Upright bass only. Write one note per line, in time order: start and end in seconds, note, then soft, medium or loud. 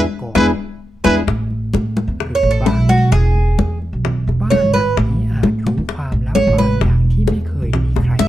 0.35 0.52 E2 medium
1.05 1.22 E2 medium
1.27 1.71 A1 loud
1.74 2.07 A2 medium
2.08 2.41 E2 medium
2.43 2.77 A1 medium
2.77 3.10 B1 loud
3.12 3.56 E1 loud
3.58 3.91 E2 medium
3.93 4.26 B1 medium
4.27 4.62 E1 medium
4.62 4.95 G#1 medium
4.97 5.41 A1 loud
5.43 5.76 A2 medium
5.77 6.10 E2 medium
6.12 6.45 A1 medium
6.47 6.80 A1 medium
6.81 7.25 E1 loud
7.27 7.60 E2 medium
7.62 7.95 B1 medium
7.96 8.19 E1 medium
8.20 8.27 F#1 medium